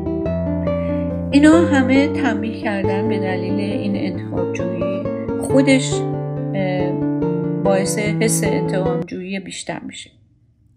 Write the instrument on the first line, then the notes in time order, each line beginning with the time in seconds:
nylon-string guitar
Already playing: E2 G3 F#4 G4
0.06 E4
0.26 F2 E5
0.46 D4
0.66 C4 D5
0.89 D4
1.10 C4
1.32 D4
1.53 G2 C5
1.75 E4
1.95 D4 A#4
2.15 E4
2.39 D4
2.63 E4
2.84 A2 A4
3.06 D4
3.28 C4
3.49 D4
3.71 C4
3.94 D4
4.14 A2
4.37 C#4 A#4
4.59 A#3 C#5
4.81 C#4 D5
5.05 A#3 C#5
5.28 C#4 A#4
5.50 D3 A4
5.71 D4
5.92 C4 G4
6.13 D4
6.37 C4
6.59 D4
6.80 E4 A4
7.02 D4
7.22 F3 A#4
7.44 D4
7.65 F4 B4
7.86 D4
8.06 E3
8.26 C#4
8.45 B3 A4
8.65 C#4
8.86 B3 B4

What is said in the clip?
اینا همه تنبیه کردن به دلیل این انتقام جویی خودش باعث حس انتقام جویی بیشتر میشه.